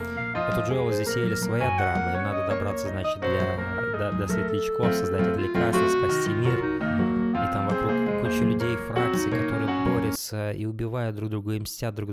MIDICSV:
0, 0, Header, 1, 5, 480
1, 0, Start_track
1, 0, Tempo, 358637
1, 225, Time_signature, 4, 2, 24, 8
1, 13593, End_track
2, 0, Start_track
2, 0, Title_t, "Clarinet"
2, 0, Program_c, 0, 71
2, 226, Note_on_c, 0, 77, 89
2, 449, Note_off_c, 0, 77, 0
2, 465, Note_on_c, 0, 75, 87
2, 912, Note_off_c, 0, 75, 0
2, 1194, Note_on_c, 0, 72, 90
2, 1414, Note_off_c, 0, 72, 0
2, 1431, Note_on_c, 0, 70, 89
2, 1652, Note_off_c, 0, 70, 0
2, 1680, Note_on_c, 0, 70, 86
2, 1897, Note_off_c, 0, 70, 0
2, 2145, Note_on_c, 0, 80, 99
2, 2393, Note_on_c, 0, 78, 115
2, 2413, Note_off_c, 0, 80, 0
2, 2870, Note_off_c, 0, 78, 0
2, 3099, Note_on_c, 0, 75, 88
2, 3326, Note_off_c, 0, 75, 0
2, 3347, Note_on_c, 0, 73, 96
2, 3455, Note_off_c, 0, 73, 0
2, 3599, Note_on_c, 0, 73, 85
2, 3817, Note_off_c, 0, 73, 0
2, 4073, Note_on_c, 0, 75, 96
2, 4180, Note_off_c, 0, 75, 0
2, 4317, Note_on_c, 0, 72, 105
2, 4759, Note_off_c, 0, 72, 0
2, 4787, Note_on_c, 0, 70, 83
2, 5276, Note_on_c, 0, 68, 88
2, 5296, Note_off_c, 0, 70, 0
2, 5750, Note_on_c, 0, 70, 86
2, 5770, Note_off_c, 0, 68, 0
2, 6007, Note_on_c, 0, 69, 81
2, 6027, Note_off_c, 0, 70, 0
2, 7189, Note_off_c, 0, 69, 0
2, 7197, Note_on_c, 0, 65, 101
2, 7416, Note_off_c, 0, 65, 0
2, 7441, Note_on_c, 0, 65, 90
2, 7658, Note_off_c, 0, 65, 0
2, 7676, Note_on_c, 0, 66, 119
2, 8384, Note_on_c, 0, 65, 99
2, 8404, Note_off_c, 0, 66, 0
2, 8623, Note_off_c, 0, 65, 0
2, 8631, Note_on_c, 0, 65, 98
2, 8853, Note_off_c, 0, 65, 0
2, 8863, Note_on_c, 0, 63, 100
2, 9089, Note_off_c, 0, 63, 0
2, 9097, Note_on_c, 0, 58, 95
2, 9830, Note_on_c, 0, 60, 102
2, 9850, Note_off_c, 0, 58, 0
2, 10305, Note_off_c, 0, 60, 0
2, 10313, Note_on_c, 0, 60, 91
2, 10533, Note_off_c, 0, 60, 0
2, 10561, Note_on_c, 0, 58, 88
2, 10777, Note_off_c, 0, 58, 0
2, 10794, Note_on_c, 0, 56, 95
2, 11035, Note_on_c, 0, 58, 84
2, 11055, Note_off_c, 0, 56, 0
2, 11510, Note_off_c, 0, 58, 0
2, 12011, Note_on_c, 0, 60, 98
2, 12243, Note_on_c, 0, 63, 104
2, 12263, Note_off_c, 0, 60, 0
2, 12713, Note_off_c, 0, 63, 0
2, 12727, Note_on_c, 0, 61, 103
2, 13593, Note_off_c, 0, 61, 0
2, 13593, End_track
3, 0, Start_track
3, 0, Title_t, "Grand piano"
3, 0, Program_c, 1, 0
3, 0, Note_on_c, 1, 58, 69
3, 0, Note_on_c, 1, 70, 70
3, 376, Note_off_c, 1, 58, 0
3, 379, Note_off_c, 1, 70, 0
3, 464, Note_on_c, 1, 53, 82
3, 468, Note_on_c, 1, 65, 93
3, 858, Note_off_c, 1, 53, 0
3, 861, Note_off_c, 1, 65, 0
3, 939, Note_on_c, 1, 56, 76
3, 945, Note_on_c, 1, 68, 76
3, 1336, Note_off_c, 1, 56, 0
3, 1339, Note_off_c, 1, 68, 0
3, 1419, Note_on_c, 1, 58, 65
3, 1423, Note_on_c, 1, 70, 68
3, 1816, Note_off_c, 1, 58, 0
3, 1818, Note_off_c, 1, 70, 0
3, 1901, Note_on_c, 1, 58, 71
3, 1907, Note_on_c, 1, 70, 69
3, 2100, Note_off_c, 1, 58, 0
3, 2104, Note_off_c, 1, 70, 0
3, 2144, Note_on_c, 1, 54, 76
3, 2148, Note_on_c, 1, 66, 73
3, 2539, Note_off_c, 1, 54, 0
3, 2541, Note_off_c, 1, 66, 0
3, 2626, Note_on_c, 1, 58, 66
3, 2630, Note_on_c, 1, 70, 64
3, 2823, Note_off_c, 1, 58, 0
3, 2825, Note_off_c, 1, 70, 0
3, 2867, Note_on_c, 1, 61, 74
3, 2869, Note_on_c, 1, 73, 81
3, 3261, Note_off_c, 1, 61, 0
3, 3262, Note_off_c, 1, 73, 0
3, 3344, Note_on_c, 1, 58, 76
3, 3349, Note_on_c, 1, 70, 67
3, 3739, Note_off_c, 1, 58, 0
3, 3742, Note_off_c, 1, 70, 0
3, 3825, Note_on_c, 1, 63, 71
3, 3829, Note_on_c, 1, 75, 73
3, 4220, Note_off_c, 1, 63, 0
3, 4222, Note_off_c, 1, 75, 0
3, 4309, Note_on_c, 1, 54, 94
3, 4313, Note_on_c, 1, 66, 89
3, 4702, Note_off_c, 1, 54, 0
3, 4704, Note_off_c, 1, 66, 0
3, 4786, Note_on_c, 1, 58, 72
3, 4791, Note_on_c, 1, 70, 81
3, 5180, Note_off_c, 1, 58, 0
3, 5183, Note_off_c, 1, 70, 0
3, 5264, Note_on_c, 1, 63, 71
3, 5272, Note_on_c, 1, 75, 69
3, 5659, Note_off_c, 1, 63, 0
3, 5664, Note_off_c, 1, 75, 0
3, 5751, Note_on_c, 1, 57, 75
3, 5754, Note_on_c, 1, 69, 68
3, 5947, Note_off_c, 1, 57, 0
3, 5949, Note_off_c, 1, 69, 0
3, 6466, Note_on_c, 1, 60, 99
3, 6467, Note_on_c, 1, 57, 83
3, 6468, Note_on_c, 1, 65, 83
3, 6621, Note_off_c, 1, 57, 0
3, 6621, Note_off_c, 1, 60, 0
3, 6622, Note_off_c, 1, 65, 0
3, 6944, Note_on_c, 1, 60, 82
3, 6945, Note_on_c, 1, 57, 74
3, 6945, Note_on_c, 1, 65, 85
3, 7099, Note_off_c, 1, 60, 0
3, 7100, Note_off_c, 1, 57, 0
3, 7100, Note_off_c, 1, 65, 0
3, 7424, Note_on_c, 1, 60, 96
3, 7425, Note_on_c, 1, 65, 96
3, 7426, Note_on_c, 1, 57, 96
3, 7579, Note_off_c, 1, 60, 0
3, 7580, Note_off_c, 1, 65, 0
3, 7581, Note_off_c, 1, 57, 0
3, 7668, Note_on_c, 1, 65, 96
3, 7669, Note_on_c, 1, 57, 92
3, 7669, Note_on_c, 1, 60, 84
3, 7822, Note_off_c, 1, 57, 0
3, 7822, Note_off_c, 1, 60, 0
3, 7822, Note_off_c, 1, 65, 0
3, 8148, Note_on_c, 1, 51, 93
3, 8151, Note_on_c, 1, 63, 96
3, 8156, Note_on_c, 1, 75, 95
3, 8542, Note_off_c, 1, 51, 0
3, 8543, Note_off_c, 1, 63, 0
3, 8546, Note_off_c, 1, 75, 0
3, 8635, Note_on_c, 1, 54, 77
3, 8637, Note_on_c, 1, 66, 81
3, 8642, Note_on_c, 1, 70, 79
3, 9025, Note_off_c, 1, 54, 0
3, 9027, Note_off_c, 1, 66, 0
3, 9030, Note_off_c, 1, 70, 0
3, 9108, Note_on_c, 1, 51, 87
3, 9111, Note_on_c, 1, 63, 88
3, 9117, Note_on_c, 1, 75, 86
3, 9305, Note_off_c, 1, 51, 0
3, 9307, Note_off_c, 1, 63, 0
3, 9310, Note_off_c, 1, 75, 0
3, 9352, Note_on_c, 1, 54, 77
3, 9355, Note_on_c, 1, 66, 73
3, 9357, Note_on_c, 1, 70, 68
3, 9744, Note_off_c, 1, 54, 0
3, 9745, Note_off_c, 1, 66, 0
3, 9747, Note_off_c, 1, 70, 0
3, 9830, Note_on_c, 1, 53, 88
3, 9837, Note_on_c, 1, 65, 78
3, 9840, Note_on_c, 1, 77, 82
3, 10222, Note_off_c, 1, 53, 0
3, 10226, Note_off_c, 1, 65, 0
3, 10228, Note_off_c, 1, 77, 0
3, 10311, Note_on_c, 1, 56, 68
3, 10317, Note_on_c, 1, 68, 75
3, 10319, Note_on_c, 1, 72, 74
3, 10506, Note_off_c, 1, 56, 0
3, 10509, Note_off_c, 1, 68, 0
3, 10511, Note_off_c, 1, 72, 0
3, 10549, Note_on_c, 1, 56, 75
3, 10554, Note_on_c, 1, 68, 91
3, 10556, Note_on_c, 1, 72, 86
3, 10941, Note_off_c, 1, 56, 0
3, 10944, Note_off_c, 1, 68, 0
3, 10946, Note_off_c, 1, 72, 0
3, 11031, Note_on_c, 1, 56, 76
3, 11037, Note_on_c, 1, 68, 70
3, 11039, Note_on_c, 1, 72, 78
3, 11422, Note_off_c, 1, 56, 0
3, 11426, Note_off_c, 1, 68, 0
3, 11427, Note_off_c, 1, 72, 0
3, 11510, Note_on_c, 1, 58, 79
3, 11510, Note_on_c, 1, 70, 76
3, 11517, Note_on_c, 1, 73, 77
3, 11901, Note_off_c, 1, 58, 0
3, 11901, Note_off_c, 1, 70, 0
3, 11905, Note_off_c, 1, 73, 0
3, 11986, Note_on_c, 1, 54, 99
3, 11991, Note_on_c, 1, 66, 97
3, 11993, Note_on_c, 1, 78, 96
3, 12378, Note_off_c, 1, 54, 0
3, 12381, Note_off_c, 1, 66, 0
3, 12383, Note_off_c, 1, 78, 0
3, 12470, Note_on_c, 1, 58, 85
3, 12471, Note_on_c, 1, 70, 85
3, 12477, Note_on_c, 1, 73, 83
3, 12860, Note_off_c, 1, 58, 0
3, 12861, Note_off_c, 1, 70, 0
3, 12865, Note_off_c, 1, 73, 0
3, 12946, Note_on_c, 1, 54, 90
3, 12950, Note_on_c, 1, 66, 85
3, 12953, Note_on_c, 1, 78, 86
3, 13141, Note_off_c, 1, 54, 0
3, 13143, Note_off_c, 1, 66, 0
3, 13145, Note_off_c, 1, 78, 0
3, 13188, Note_on_c, 1, 58, 70
3, 13192, Note_on_c, 1, 70, 73
3, 13194, Note_on_c, 1, 73, 77
3, 13578, Note_off_c, 1, 58, 0
3, 13581, Note_off_c, 1, 70, 0
3, 13582, Note_off_c, 1, 73, 0
3, 13593, End_track
4, 0, Start_track
4, 0, Title_t, "Upright bass"
4, 0, Program_c, 2, 32
4, 0, Note_on_c, 2, 29, 92
4, 202, Note_off_c, 2, 29, 0
4, 219, Note_on_c, 2, 34, 101
4, 450, Note_off_c, 2, 34, 0
4, 465, Note_on_c, 2, 41, 77
4, 808, Note_off_c, 2, 41, 0
4, 823, Note_on_c, 2, 41, 74
4, 1167, Note_off_c, 2, 41, 0
4, 1187, Note_on_c, 2, 41, 89
4, 1415, Note_off_c, 2, 41, 0
4, 1427, Note_on_c, 2, 34, 79
4, 1655, Note_off_c, 2, 34, 0
4, 1664, Note_on_c, 2, 34, 92
4, 2121, Note_off_c, 2, 34, 0
4, 2147, Note_on_c, 2, 30, 103
4, 2375, Note_off_c, 2, 30, 0
4, 2390, Note_on_c, 2, 37, 85
4, 2731, Note_off_c, 2, 37, 0
4, 2751, Note_on_c, 2, 37, 78
4, 3091, Note_off_c, 2, 37, 0
4, 3107, Note_on_c, 2, 37, 86
4, 3335, Note_off_c, 2, 37, 0
4, 3344, Note_on_c, 2, 30, 81
4, 3574, Note_off_c, 2, 30, 0
4, 3583, Note_on_c, 2, 37, 104
4, 4041, Note_off_c, 2, 37, 0
4, 4068, Note_on_c, 2, 39, 96
4, 4296, Note_off_c, 2, 39, 0
4, 4310, Note_on_c, 2, 34, 89
4, 4651, Note_off_c, 2, 34, 0
4, 4663, Note_on_c, 2, 34, 92
4, 5007, Note_off_c, 2, 34, 0
4, 5030, Note_on_c, 2, 34, 84
4, 5257, Note_off_c, 2, 34, 0
4, 5269, Note_on_c, 2, 39, 77
4, 5497, Note_off_c, 2, 39, 0
4, 5514, Note_on_c, 2, 39, 98
4, 5967, Note_off_c, 2, 39, 0
4, 6464, Note_on_c, 2, 41, 97
4, 6645, Note_off_c, 2, 41, 0
4, 6947, Note_on_c, 2, 41, 95
4, 7126, Note_off_c, 2, 41, 0
4, 7421, Note_on_c, 2, 41, 103
4, 7603, Note_off_c, 2, 41, 0
4, 7657, Note_on_c, 2, 41, 92
4, 7841, Note_off_c, 2, 41, 0
4, 7908, Note_on_c, 2, 36, 101
4, 8250, Note_off_c, 2, 36, 0
4, 8266, Note_on_c, 2, 36, 79
4, 8495, Note_off_c, 2, 36, 0
4, 8510, Note_on_c, 2, 42, 80
4, 8851, Note_off_c, 2, 42, 0
4, 8859, Note_on_c, 2, 36, 102
4, 9205, Note_off_c, 2, 36, 0
4, 9219, Note_on_c, 2, 42, 98
4, 9451, Note_off_c, 2, 42, 0
4, 9469, Note_on_c, 2, 39, 89
4, 9810, Note_off_c, 2, 39, 0
4, 9828, Note_on_c, 2, 41, 105
4, 10170, Note_off_c, 2, 41, 0
4, 10192, Note_on_c, 2, 41, 84
4, 10417, Note_off_c, 2, 41, 0
4, 10432, Note_on_c, 2, 36, 91
4, 10771, Note_off_c, 2, 36, 0
4, 10789, Note_on_c, 2, 41, 115
4, 11130, Note_off_c, 2, 41, 0
4, 11149, Note_on_c, 2, 36, 93
4, 11375, Note_off_c, 2, 36, 0
4, 11393, Note_on_c, 2, 41, 87
4, 11731, Note_off_c, 2, 41, 0
4, 11751, Note_on_c, 2, 39, 99
4, 12090, Note_off_c, 2, 39, 0
4, 12109, Note_on_c, 2, 39, 87
4, 12335, Note_off_c, 2, 39, 0
4, 12344, Note_on_c, 2, 34, 85
4, 12685, Note_off_c, 2, 34, 0
4, 12701, Note_on_c, 2, 39, 98
4, 13043, Note_off_c, 2, 39, 0
4, 13058, Note_on_c, 2, 34, 96
4, 13288, Note_off_c, 2, 34, 0
4, 13303, Note_on_c, 2, 40, 95
4, 13593, Note_off_c, 2, 40, 0
4, 13593, End_track
5, 0, Start_track
5, 0, Title_t, "Drums"
5, 210, Note_on_c, 9, 63, 33
5, 344, Note_off_c, 9, 63, 0
5, 451, Note_on_c, 9, 63, 33
5, 585, Note_off_c, 9, 63, 0
5, 690, Note_on_c, 9, 63, 88
5, 824, Note_off_c, 9, 63, 0
5, 936, Note_on_c, 9, 63, 38
5, 1070, Note_off_c, 9, 63, 0
5, 1175, Note_on_c, 9, 63, 36
5, 1309, Note_off_c, 9, 63, 0
5, 1414, Note_on_c, 9, 63, 34
5, 1548, Note_off_c, 9, 63, 0
5, 1649, Note_on_c, 9, 63, 78
5, 1782, Note_off_c, 9, 63, 0
5, 1891, Note_on_c, 9, 63, 71
5, 2025, Note_off_c, 9, 63, 0
5, 2138, Note_on_c, 9, 63, 30
5, 2272, Note_off_c, 9, 63, 0
5, 2380, Note_on_c, 9, 63, 31
5, 2514, Note_off_c, 9, 63, 0
5, 2614, Note_on_c, 9, 63, 88
5, 2748, Note_off_c, 9, 63, 0
5, 2862, Note_on_c, 9, 63, 33
5, 2996, Note_off_c, 9, 63, 0
5, 3100, Note_on_c, 9, 63, 36
5, 3234, Note_off_c, 9, 63, 0
5, 3345, Note_on_c, 9, 63, 36
5, 3478, Note_off_c, 9, 63, 0
5, 3591, Note_on_c, 9, 63, 34
5, 3725, Note_off_c, 9, 63, 0
5, 3831, Note_on_c, 9, 63, 31
5, 3965, Note_off_c, 9, 63, 0
5, 4068, Note_on_c, 9, 63, 33
5, 4202, Note_off_c, 9, 63, 0
5, 4311, Note_on_c, 9, 63, 35
5, 4445, Note_off_c, 9, 63, 0
5, 4551, Note_on_c, 9, 63, 90
5, 4685, Note_off_c, 9, 63, 0
5, 4795, Note_on_c, 9, 63, 36
5, 4929, Note_off_c, 9, 63, 0
5, 5028, Note_on_c, 9, 63, 34
5, 5162, Note_off_c, 9, 63, 0
5, 5272, Note_on_c, 9, 63, 32
5, 5406, Note_off_c, 9, 63, 0
5, 5513, Note_on_c, 9, 63, 81
5, 5647, Note_off_c, 9, 63, 0
5, 5747, Note_on_c, 9, 63, 80
5, 5881, Note_off_c, 9, 63, 0
5, 6462, Note_on_c, 9, 63, 90
5, 6596, Note_off_c, 9, 63, 0
5, 6949, Note_on_c, 9, 63, 104
5, 7083, Note_off_c, 9, 63, 0
5, 7421, Note_on_c, 9, 63, 101
5, 7555, Note_off_c, 9, 63, 0
5, 7665, Note_on_c, 9, 63, 78
5, 7799, Note_off_c, 9, 63, 0
5, 7906, Note_on_c, 9, 63, 35
5, 8040, Note_off_c, 9, 63, 0
5, 8147, Note_on_c, 9, 63, 39
5, 8281, Note_off_c, 9, 63, 0
5, 8380, Note_on_c, 9, 63, 88
5, 8514, Note_off_c, 9, 63, 0
5, 8622, Note_on_c, 9, 63, 36
5, 8622, Note_on_c, 9, 64, 86
5, 8756, Note_off_c, 9, 63, 0
5, 8756, Note_off_c, 9, 64, 0
5, 8863, Note_on_c, 9, 63, 36
5, 8997, Note_off_c, 9, 63, 0
5, 9108, Note_on_c, 9, 63, 37
5, 9242, Note_off_c, 9, 63, 0
5, 9344, Note_on_c, 9, 63, 89
5, 9478, Note_off_c, 9, 63, 0
5, 9585, Note_on_c, 9, 63, 68
5, 9719, Note_off_c, 9, 63, 0
5, 9831, Note_on_c, 9, 63, 37
5, 9964, Note_off_c, 9, 63, 0
5, 10066, Note_on_c, 9, 63, 36
5, 10199, Note_off_c, 9, 63, 0
5, 10300, Note_on_c, 9, 63, 100
5, 10434, Note_off_c, 9, 63, 0
5, 10548, Note_on_c, 9, 63, 35
5, 10682, Note_off_c, 9, 63, 0
5, 10784, Note_on_c, 9, 63, 40
5, 10918, Note_off_c, 9, 63, 0
5, 11026, Note_on_c, 9, 63, 37
5, 11160, Note_off_c, 9, 63, 0
5, 11265, Note_on_c, 9, 63, 79
5, 11399, Note_off_c, 9, 63, 0
5, 11507, Note_on_c, 9, 63, 32
5, 11641, Note_off_c, 9, 63, 0
5, 11754, Note_on_c, 9, 63, 33
5, 11888, Note_off_c, 9, 63, 0
5, 11993, Note_on_c, 9, 63, 36
5, 12127, Note_off_c, 9, 63, 0
5, 12226, Note_on_c, 9, 63, 104
5, 12360, Note_off_c, 9, 63, 0
5, 12467, Note_on_c, 9, 63, 33
5, 12467, Note_on_c, 9, 64, 83
5, 12600, Note_off_c, 9, 63, 0
5, 12600, Note_off_c, 9, 64, 0
5, 12701, Note_on_c, 9, 63, 39
5, 12835, Note_off_c, 9, 63, 0
5, 12952, Note_on_c, 9, 63, 38
5, 13085, Note_off_c, 9, 63, 0
5, 13190, Note_on_c, 9, 63, 78
5, 13323, Note_off_c, 9, 63, 0
5, 13593, End_track
0, 0, End_of_file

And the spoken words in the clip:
вот у Джоэла здесь Еле своя драма, им надо добраться, значит, для, до, до светлячков, создать это лекарство, спасти мир. И там вокруг куча людей, фракций, которые борются и убивают друг друга, и мстят друг